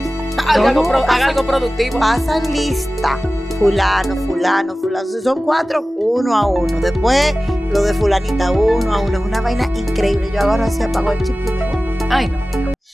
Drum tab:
HH |-x-x-x-x|-x-x-x-x|--------|-x-x-x-x|
BD |--------|o-o-o-o-|--------|o-o-o-o-|

HH |-x-x-x-x|-x-x-x-x|
BD |o-o-o-o-|o-o-o-o-|